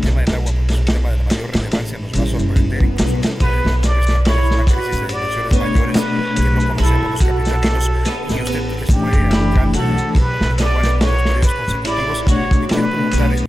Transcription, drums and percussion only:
0.02 snare soft
0.02 ride medium
0.02 maracas soft
0.27 snare loud
0.27 ride medium
0.46 maracas medium
0.69 snare soft
0.69 ride medium
0.69 maracas soft
0.87 snare loud
0.87 ride medium
0.87 maracas soft
1.30 snare medium
1.30 ride medium
1.30 maracas medium
1.53 snare medium
1.53 ride medium
1.53 maracas soft
1.71 snare loud
1.71 ride medium
1.71 maracas soft
2.13 ride medium
2.13 maracas medium
2.39 maracas soft
2.56 kick medium
2.56 ride medium
2.56 maracas soft
2.80 kick medium
2.98 snare loud
2.98 ride medium
2.98 maracas medium
3.23 snare loud
3.23 ride medium
3.23 maracas soft
3.40 kick loud
3.40 ride medium
3.40 maracas soft
3.66 snare medium
3.83 snare soft
3.83 ride medium
3.83 maracas medium
4.07 snare soft
4.07 maracas medium
4.25 snare loud
4.25 ride medium
4.25 maracas soft
4.51 snare soft
4.67 kick medium
4.67 ride medium
4.67 maracas medium
4.92 maracas medium
5.09 ride medium
5.09 maracas soft
5.51 kick medium
5.51 ride medium
5.51 maracas medium
5.75 kick medium
5.75 maracas soft
5.94 snare loud
5.94 ride medium
5.94 maracas soft
6.36 ride medium
6.36 maracas medium
6.60 maracas soft
6.78 ride medium
6.78 maracas soft
7.20 kick medium
7.20 ride medium
7.20 maracas loud
7.45 snare soft
7.45 maracas medium
7.63 snare loud
7.63 ride medium
7.63 maracas soft
8.05 snare soft
8.05 ride medium
8.05 maracas medium
8.29 snare soft
8.29 maracas soft
8.47 ride medium
8.47 maracas soft
8.89 kick medium
8.89 ride medium
8.89 maracas medium
9.13 kick medium
9.13 maracas soft
9.31 snare loud
9.31 ride medium
9.31 maracas soft
9.56 kick medium
9.73 ride medium
9.73 maracas medium
9.98 maracas medium
10.15 kick loud
10.15 ride medium
10.15 maracas soft
10.41 snare medium
10.58 snare medium
10.58 ride medium
10.58 maracas medium
10.83 snare soft
10.83 maracas medium
11.01 snare loud
11.01 ride medium
11.01 maracas soft
11.25 snare soft
11.42 kick medium
11.42 ride medium
11.42 maracas medium
11.69 maracas soft
11.85 ride medium
11.85 maracas soft
12.27 kick medium
12.27 ride medium
12.27 maracas medium
12.51 kick medium
12.51 maracas medium
12.69 snare loud
12.69 ride medium
12.69 maracas soft
13.11 ride medium
13.11 maracas medium
13.37 maracas medium

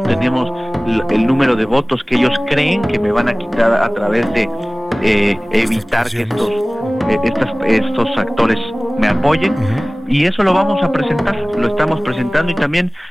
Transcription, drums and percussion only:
0.05 frame drum medium
0.74 frame drum medium
1.09 frame drum medium
1.44 frame drum medium
2.15 frame drum medium
2.83 frame drum medium
3.18 frame drum medium
3.53 frame drum medium
4.23 frame drum medium
4.92 frame drum medium
5.27 frame drum medium
5.61 frame drum medium
6.31 frame drum medium
7.01 frame drum medium
7.35 frame drum medium
7.70 frame drum medium
8.40 frame drum medium
9.10 frame drum medium
9.44 frame drum medium
9.78 frame drum medium
10.48 frame drum medium
11.19 frame drum medium
11.53 frame drum medium
11.88 frame drum medium
12.57 frame drum medium

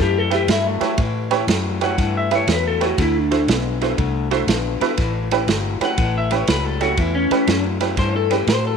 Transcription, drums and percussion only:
0.31 snare soft
0.31 ride medium
0.48 snare loud
0.48 ride medium
0.81 snare soft
0.81 ride medium
0.98 kick loud
0.98 ride medium
1.31 snare soft
1.31 ride medium
1.48 snare loud
1.48 ride medium
1.81 snare soft
1.81 ride medium
1.98 kick loud
1.98 snare soft
1.98 ride medium
2.31 snare soft
2.31 ride medium
2.48 snare medium
2.48 ride medium
2.81 snare soft
2.81 ride medium
2.98 kick loud
2.98 snare soft
2.98 ride medium
3.31 snare soft
3.31 ride medium
3.48 snare loud
3.48 ride medium
3.81 snare soft
3.81 ride medium
3.98 kick loud
3.98 ride medium
4.31 snare soft
4.31 ride medium
4.48 snare loud
4.48 ride medium
4.81 snare soft
4.81 ride medium
4.97 kick loud
4.97 snare soft
4.97 ride medium
5.31 snare soft
5.31 ride medium
5.48 snare loud
5.48 ride medium
5.81 snare soft
5.81 ride medium
5.98 kick loud
5.98 ride medium
6.31 snare soft
6.31 ride medium
6.47 snare loud
6.47 ride medium
6.81 snare soft
6.81 ride medium
6.97 kick loud
6.97 ride medium
7.31 snare soft
7.31 ride medium
7.47 snare loud
7.47 ride medium
7.80 snare soft
7.80 ride medium
7.97 kick loud
7.97 snare soft
7.97 ride medium
8.31 snare soft
8.31 ride medium
8.47 snare medium
8.47 ride medium

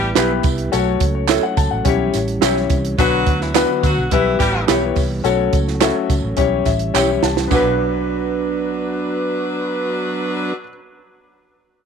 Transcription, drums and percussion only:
0.16 snare loud
0.16 clap loud
0.16 closed hi-hat loud
0.16 tambourine loud
0.43 kick loud
0.43 closed hi-hat medium
0.43 tambourine medium
0.58 closed hi-hat soft
0.73 closed hi-hat medium
0.73 tambourine medium
1.00 kick medium
1.00 closed hi-hat medium
1.00 tambourine soft
1.28 snare loud
1.28 clap loud
1.28 closed hi-hat medium
1.28 tambourine medium
1.57 kick loud
1.57 closed hi-hat medium
1.57 tambourine medium
1.85 kick medium
1.85 closed hi-hat medium
1.85 tambourine soft
2.13 snare soft
2.13 closed hi-hat medium
2.13 tambourine medium
2.28 closed hi-hat soft
2.42 snare loud
2.42 clap medium
2.42 closed hi-hat loud
2.42 tambourine loud
2.57 snare soft
2.70 kick loud
2.70 closed hi-hat medium
2.70 tambourine soft
2.85 closed hi-hat medium
2.99 kick loud
2.99 closed hi-hat medium
2.99 tambourine medium
3.26 kick medium
3.26 closed hi-hat medium
3.41 snare soft
3.55 snare loud
3.55 clap loud
3.55 closed hi-hat medium
3.55 tambourine medium
3.83 kick medium
3.83 closed hi-hat medium
3.83 tambourine medium
4.11 kick medium
4.11 closed hi-hat medium
4.40 kick medium
4.40 snare soft
4.40 closed hi-hat medium
4.40 tambourine soft
4.68 snare loud
4.68 clap medium
4.68 closed hi-hat medium
4.68 tambourine medium
4.96 kick loud
4.96 open hi-hat medium
4.96 tambourine soft
5.25 closed hi-hat medium
5.25 tambourine medium
5.53 kick medium
5.53 closed hi-hat medium
5.53 tambourine soft
5.68 snare soft
5.81 snare loud
5.81 clap loud
5.81 closed hi-hat medium
5.81 tambourine medium
6.10 kick medium
6.10 closed hi-hat medium
6.10 tambourine medium
6.37 kick medium
6.37 closed hi-hat medium
6.37 tambourine soft
6.66 kick medium
6.66 snare soft
6.66 closed hi-hat medium
6.66 tambourine soft
6.79 closed hi-hat soft
6.94 snare medium
6.94 clap medium
6.94 tambourine medium
7.23 snare medium
7.23 tambourine soft
7.37 snare medium
7.51 kick loud
7.51 floor tom loud
7.51 tambourine medium

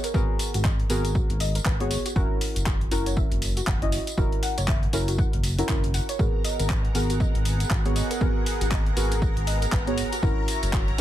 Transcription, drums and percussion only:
0.04 closed hi-hat medium
0.04 tambourine soft
0.14 kick loud
0.14 tambourine soft
0.39 open hi-hat loud
0.39 tambourine medium
0.54 closed hi-hat medium
0.54 tambourine soft
0.65 kick loud
0.65 clap loud
0.80 closed hi-hat soft
0.90 open hi-hat medium
0.90 tambourine medium
1.05 closed hi-hat medium
1.05 tambourine soft
1.15 kick loud
1.15 tambourine soft
1.30 closed hi-hat medium
1.40 open hi-hat loud
1.40 tambourine medium
1.55 closed hi-hat medium
1.55 tambourine soft
1.65 kick loud
1.65 clap loud
1.65 tambourine soft
1.80 closed hi-hat medium
1.91 open hi-hat medium
1.91 tambourine medium
2.06 closed hi-hat medium
2.06 tambourine soft
2.16 kick loud
2.16 tambourine soft
2.41 open hi-hat loud
2.41 tambourine medium
2.56 closed hi-hat medium
2.56 tambourine soft
2.66 kick loud
2.66 clap loud
2.81 closed hi-hat soft
2.91 open hi-hat medium
2.91 tambourine medium
3.06 closed hi-hat medium
3.06 tambourine soft
3.17 kick loud
3.17 tambourine soft
3.32 closed hi-hat medium
3.42 open hi-hat loud
3.42 tambourine medium
3.57 closed hi-hat medium
3.57 tambourine soft
3.67 kick loud
3.67 clap loud
3.67 tambourine soft
3.82 closed hi-hat medium
3.92 open hi-hat medium
3.92 tambourine medium
4.07 closed hi-hat medium
4.07 tambourine soft
4.18 kick loud
4.18 tambourine soft
4.33 closed hi-hat soft
4.43 open hi-hat loud
4.43 tambourine medium
4.58 closed hi-hat medium
4.58 tambourine soft
4.68 kick loud
4.68 clap loud
4.83 closed hi-hat soft
4.93 open hi-hat medium
4.93 tambourine medium
5.08 closed hi-hat medium
5.08 tambourine soft
5.18 kick loud
5.18 tambourine soft
5.33 closed hi-hat medium
5.44 open hi-hat loud
5.44 tambourine medium
5.59 closed hi-hat medium
5.59 tambourine soft
5.69 kick loud
5.69 clap loud
5.69 tambourine soft
5.84 closed hi-hat medium
5.94 open hi-hat medium
5.94 tambourine medium
6.09 closed hi-hat medium
6.09 tambourine soft
6.19 kick loud
6.19 tambourine soft
6.45 open hi-hat loud
6.45 tambourine medium
6.60 closed hi-hat medium
6.60 tambourine soft
6.70 kick loud
6.70 clap loud
6.85 closed hi-hat soft
6.95 open hi-hat loud
6.95 tambourine medium
7.10 closed hi-hat medium
7.10 tambourine soft
7.20 kick loud
7.20 tambourine soft
7.35 closed hi-hat medium
7.45 open hi-hat loud
7.45 tambourine medium
7.60 closed hi-hat medium
7.60 tambourine soft
7.71 kick loud
7.71 clap loud
7.86 closed hi-hat medium
7.96 open hi-hat medium
7.96 tambourine medium
8.11 closed hi-hat medium
8.11 tambourine soft
8.21 kick loud
8.21 tambourine soft
8.46 open hi-hat loud
8.46 tambourine medium
8.61 closed hi-hat medium
8.61 tambourine soft
8.71 kick loud
8.71 clap loud
8.71 tambourine soft
8.86 closed hi-hat soft
8.97 open hi-hat loud
8.97 tambourine medium
9.12 closed hi-hat medium
9.12 tambourine soft
9.22 kick loud
9.22 tambourine soft
9.37 closed hi-hat medium
9.47 open hi-hat loud
9.47 tambourine medium
9.62 closed hi-hat medium
9.62 tambourine soft
9.72 kick loud
9.72 clap loud
9.87 closed hi-hat medium
9.98 open hi-hat loud
9.98 tambourine medium
10.13 closed hi-hat medium
10.13 tambourine soft
10.23 kick loud
10.23 tambourine soft
10.48 open hi-hat loud
10.48 tambourine medium
10.63 closed hi-hat medium
10.63 tambourine soft
10.73 kick loud
10.73 clap loud
10.73 tambourine soft
10.88 closed hi-hat soft

